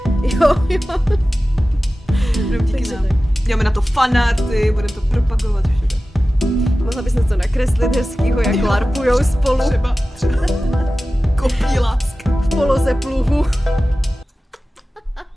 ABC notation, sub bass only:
X:1
M:4/4
L:1/16
Q:1/4=118
K:Em
V:1 name="Sub bass" clef=bass
E,,,3 D,,, z3 E,,,8 z | E,,,3 D,,, z3 E,,,8 z | E,,,3 D,,, z3 E,,,8 z | E,,,3 D,,, z3 E,,,8 z |
E,,,3 D,,, z3 E,,,8 z | E,,,3 D,,, z3 E,,,8 z | E,,,3 D,,, z3 E,,,8 z |]